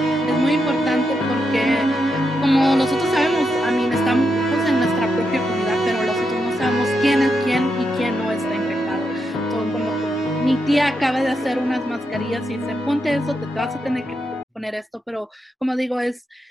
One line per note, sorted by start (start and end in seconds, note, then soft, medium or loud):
0.00 1.16 G#2 medium
0.00 0.13 D#3 medium
0.00 3.89 B3 medium
0.00 0.76 D#4 medium
0.00 1.22 D#4 loud
0.00 3.89 F#4 medium
0.00 3.90 B4 medium
0.00 3.93 D#5 medium
0.30 0.75 E3 medium
0.76 1.20 D#4 medium
1.20 3.89 G#2 medium
1.20 2.58 C#4 loud
1.66 2.40 D#4 medium
2.13 2.86 D#3 medium
2.60 3.31 D#4 medium
2.60 3.91 F#4 loud
3.04 3.48 E4 medium
3.50 3.94 D#4 medium
3.92 6.57 G#2 medium
3.92 9.29 B3 medium
3.92 5.29 E4 loud
3.92 9.29 F#4 medium
3.92 4.15 B4 medium
3.92 6.61 E5 medium
4.14 4.38 F#4 medium
4.36 5.10 E4 medium
4.36 4.61 B4 medium
4.59 4.82 F#4 medium
4.83 5.55 F#3 medium
4.83 5.06 B4 medium
5.04 5.27 F#4 medium
5.26 5.99 E4 medium
5.26 6.60 F#4 loud
5.26 5.51 B4 medium
5.49 5.70 F#4 medium
5.71 6.16 F#4 medium
5.71 5.95 B4 medium
5.93 6.17 F#4 medium
6.15 6.62 E4 medium
6.15 6.41 B4 medium
6.39 6.60 F#4 medium
6.61 9.30 G#2 medium
6.61 7.53 G#4 loud
6.61 6.86 B4 medium
6.61 9.34 C#5 medium
6.84 7.07 C#5 medium
7.06 7.79 C#4 medium
7.06 7.30 B4 medium
7.28 7.50 C#5 medium
7.51 8.25 F#3 medium
7.51 8.00 F#4 medium
7.51 7.77 B4 medium
7.76 7.98 C#5 medium
7.97 8.70 C#4 medium
7.97 9.34 E4 loud
7.97 8.22 B4 medium
8.20 8.43 C#5 soft
8.44 8.67 B4 medium
8.44 8.89 D#5 soft
8.65 8.90 C#5 soft
8.89 9.34 C#4 soft
8.89 9.12 B4 medium
9.10 9.33 C#5 medium
9.33 12.10 G#2 medium
9.33 14.43 B3 medium
9.33 10.72 D#4 loud
9.33 12.09 F#4 medium
9.33 9.57 B4 medium
9.33 14.43 D#5 medium
9.56 9.81 G#4 medium
9.79 10.54 D#4 soft
9.79 10.05 B4 medium
10.03 10.25 G#4 soft
10.25 11.00 D#3 soft
10.25 10.51 B4 soft
10.49 10.74 G#4 soft
10.71 12.13 C#4 medium
10.71 11.47 D#4 soft
10.71 10.98 B4 soft
10.97 11.18 G#4 soft
11.18 11.66 E4 soft
11.18 11.44 B4 soft
11.43 11.67 G#4 soft
11.65 12.14 D#4 soft
11.65 11.91 B4 soft
11.89 12.13 G#4 soft
12.14 14.43 G#2 soft
12.14 14.43 B3 medium
12.14 14.43 G#4 soft
12.14 12.40 B4 soft
12.38 12.64 G#4 soft
12.62 13.39 D#4 soft
12.62 12.89 B4 soft
12.87 13.11 G#4 soft
13.10 13.87 D#3 soft
13.10 13.36 B4 soft
13.35 13.61 G#4 soft
13.59 14.35 D#4 soft
13.59 13.84 B4 soft
13.59 14.43 F#5 medium
13.83 14.05 G#4 soft
14.06 14.43 E4 soft
14.06 14.34 B4 soft
14.32 14.43 G#4 soft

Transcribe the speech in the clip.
es muy importante porque como nosotros sabemos, a mí estamos en nuestra propia comunidad, pero nosotros no sabemos quién es quién y quién no está infectado. So, como mi tía acaba de hacer unas mascarillas y dice, ponte eso, te, te vas a tener que poner esto, pero como digo, es,